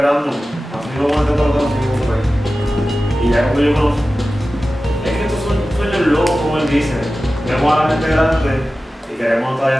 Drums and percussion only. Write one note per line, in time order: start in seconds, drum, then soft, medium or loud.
0.31 snare medium
0.41 snare medium
0.53 high tom medium
0.74 mid tom medium
0.85 mid tom medium
0.96 floor tom medium
1.17 kick medium
1.17 closed hi-hat medium
1.38 kick medium
1.38 closed hi-hat medium
1.59 snare medium
1.59 closed hi-hat medium
1.81 snare soft
1.81 closed hi-hat medium
2.03 kick medium
2.03 closed hi-hat medium
2.24 kick medium
2.24 closed hi-hat medium
2.45 snare medium
2.45 closed hi-hat medium
2.67 closed hi-hat medium
2.89 closed hi-hat medium
3.10 kick medium
3.10 closed hi-hat medium
3.32 snare medium
3.32 closed hi-hat medium
3.55 closed hi-hat medium
3.76 kick medium
3.76 closed hi-hat medium
3.97 kick medium
3.97 closed hi-hat medium
4.19 snare medium
4.19 closed hi-hat medium
4.40 closed hi-hat medium
4.62 kick loud
4.62 closed hi-hat medium
4.84 kick medium
4.84 closed hi-hat medium
5.05 snare medium
5.05 closed hi-hat medium
5.28 closed hi-hat medium
5.49 kick medium
5.49 closed hi-hat medium
5.71 kick medium
5.71 closed hi-hat medium
5.93 snare medium
5.93 closed hi-hat medium
6.14 closed hi-hat medium
6.37 snare soft
6.58 snare medium
6.69 snare soft
6.80 snare medium
7.01 snare medium
7.13 snare medium
7.23 kick medium
7.23 snare medium
7.46 snare medium
7.56 snare medium
7.67 snare medium
7.89 snare loud
8.00 snare medium
8.10 kick loud
8.10 snare medium
8.32 kick loud
8.32 crash medium